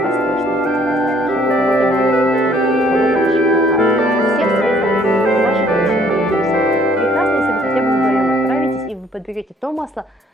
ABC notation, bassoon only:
X:1
M:6/8
L:1/8
Q:3/8=95
K:C
V:1 name="Bassoon" clef=bass
B,,6 | C,6 | E,,6 | B,,3 E,,3 |
A,,3 D,,3 | G,,6 | C,4- C, z |]